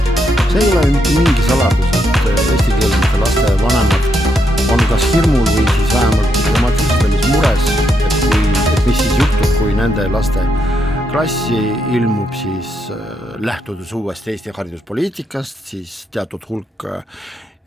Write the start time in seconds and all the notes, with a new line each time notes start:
Already playing: C#3 F3 A#3 F4 A#4
0.06 F4 A#4, closed hi-hat
0.16 A#1 F3 D#5, open hi-hat, tambourine
0.27 A#1 C#4 F4, closed hi-hat, tambourine
0.38 A#3 F4, kick, clap, closed hi-hat, tambourine
0.50 F3 F4, closed hi-hat
0.61 A#1 A#3 F5, open hi-hat, tambourine
0.72 A#1 F4 A#4, closed hi-hat, tambourine
0.83 F3 F5, kick, closed hi-hat, tambourine
0.94 C#4 A#4, closed hi-hat
1.04 A#1 A#3 A#4, open hi-hat, tambourine
1.16 A#1 F3 A#4, closed hi-hat, tambourine
1.27 A#3 F5, kick, clap, closed hi-hat, tambourine
1.38 A#4, closed hi-hat
1.49 A#1 F3 A#4, clap, open hi-hat, tambourine
1.59 F2 C#4 F5, closed hi-hat, tambourine
1.70 A#3 A#4, kick, closed hi-hat, tambourine
1.82 F3 A#4, closed hi-hat
1.93 A#2 F3 D#5, open hi-hat, tambourine
2.04 A#1 A#3 A#4, closed hi-hat, tambourine
2.15 A#4 C#5, kick, clap, closed hi-hat, tambourine
2.26 A#4, closed hi-hat
2.37 A#1 A#4 C#5, open hi-hat, tambourine
2.48 A#1 F3 A#4, closed hi-hat, tambourine
2.59 C3 E3 G3 E4 G4 E5, kick, closed hi-hat, ride, tambourine
2.70 G4, closed hi-hat
2.81 C2 E3 G4, open hi-hat, ride, tambourine
2.92 C2 C4 G4, clap, closed hi-hat, tambourine
3.03 G3 E5, kick, clap, closed hi-hat, ride, tambourine
3.14 E3 G4, closed hi-hat
3.25 C2 G3 G4, open hi-hat, ride, tambourine
3.36 G1 G4 E5, closed hi-hat, tambourine
3.47 E3 G4, kick, closed hi-hat, ride, tambourine
3.58 C4 G4, closed hi-hat
3.69 C2 G3 E5, open hi-hat, ride, tambourine
3.81 C2 E3 G4, closed hi-hat, tambourine
3.91 G3 G4, kick, clap, closed hi-hat, ride, tambourine
4.03 G4, closed hi-hat
4.14 C2 E3 G5, open hi-hat, ride, tambourine
4.24 C2 C4 G4, closed hi-hat, tambourine
4.36 G3 E5, kick, closed hi-hat, ride, tambourine
4.47 E3 G4, closed hi-hat
4.58 C2 G3 G4, open hi-hat, ride, tambourine
4.69 C2 G4, closed hi-hat, tambourine
4.79 E3 E5, kick, clap, closed hi-hat, ride, tambourine
4.91 C4 G4, closed hi-hat
5.02 C2 G3 G4, clap, open hi-hat, ride, tambourine
5.13 G1 E3 E5, closed hi-hat, tambourine
5.24 G3 G4, kick, closed hi-hat, ride, tambourine
5.35 G4, closed hi-hat
5.46 C2 E3 E5, open hi-hat, ride, tambourine
5.57 C2 C4 G4, closed hi-hat, tambourine
5.68 G3 G4, kick, clap, closed hi-hat, ride, tambourine
5.79 E3 G4, closed hi-hat
5.90 C2 G3 G5, open hi-hat, ride, tambourine
6.01 C2 G4, closed hi-hat, tambourine
6.12 D#3 G#3 D#4 G#4 D#5, kick, closed hi-hat, ride, tambourine
6.23 C4 G#4, closed hi-hat
6.34 G#1 G#3 G#4, open hi-hat, ride, tambourine
6.45 G#1 D#3 G#4, clap, closed hi-hat, tambourine
6.56 G#3 D#5, kick, clap, closed hi-hat, ride, tambourine
6.67 G#4, closed hi-hat
6.78 G#1 D#3 G#4, open hi-hat, ride, tambourine
6.89 D#2 C4 D#5, closed hi-hat, tambourine
7.00 G#3 G#4, kick, closed hi-hat, ride, tambourine
7.11 D#3 G#4, closed hi-hat
7.22 G#1 G#3 F5, open hi-hat, ride, tambourine
7.33 G#1 G#4, closed hi-hat, tambourine
7.44 D#3 G#4, kick, clap, closed hi-hat, ride, tambourine
7.56 C4 G#4, closed hi-hat
7.66 G#1 G#3 G5, open hi-hat, ride, tambourine
7.77 G#1 D#3 G#4, closed hi-hat, tambourine
7.89 G#3 D#5, kick, closed hi-hat, ride, tambourine
8.00 G#4, closed hi-hat
8.10 G#1 D#3 G#4, open hi-hat, ride, tambourine
8.21 G#1 C4 G#4, closed hi-hat, tambourine
8.33 G#3 D#5, kick, clap, closed hi-hat, ride
8.44 D#3 G#4, closed hi-hat
8.55 G#1 G#3 G#4, clap, open hi-hat, ride, tambourine
8.66 D#2 G#4 D#5, closed hi-hat, tambourine
8.77 D#3 G#4, kick, closed hi-hat, ride, tambourine
8.88 C4 G#4, closed hi-hat
8.99 G#1 C4 C5, open hi-hat, ride, tambourine
9.10 G#1 C4 G#4, closed hi-hat, tambourine
9.21 D#4 G#4, kick, clap, closed hi-hat, ride, tambourine
9.32 G#3 G#4, closed hi-hat
9.43 F1 C3 F3 G#3 F4 G#4, kick, tambourine, impact
9.54 tambourine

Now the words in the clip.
see ei ole ju mitte mingi saladus, et eestikeelsete laste vanemad äh, on kas hirmul või siis vähemalt diplomaatiliselt öeldes mures, et kui, et mis siis juhtub, kui nende laste klassi ilmub siis äh, lähtudes uuesti Eesti hariduspoliitikast, siis teatud hulk äh,